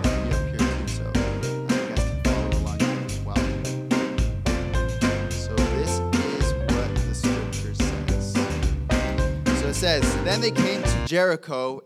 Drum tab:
HH |x-x-x-x-x-x-x-x-|x-xxx-x-x-x-x-x-|x-xxx-x-x-x-x-x-|x-x-x-x-x-x-xxx-|
SD |o---o---o---o---|o---o---o---o---|o---o---o---oo--|o---o---o---oo--|
BD |o-o-----o-----o-|o-o-----o-----o-|o-o-----o-----o-|o-o-----o-o---o-|

HH |x-x-x-x-x-x-x-x-|
SD |o---o---o---oo--|
BD |o-o-----o-----o-|